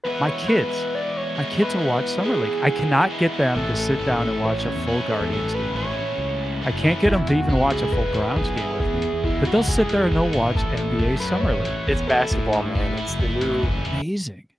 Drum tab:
HH |--------|--------|--------|--------|
BD |--------|--------|--------|--------|

HH |-x-x-x-x|-x-x-x-x|-x-x-x-x|-x-x-x-x|
BD |o-o-o-o-|o-o-o-o-|o-o-o-o-|o-o-o-o-|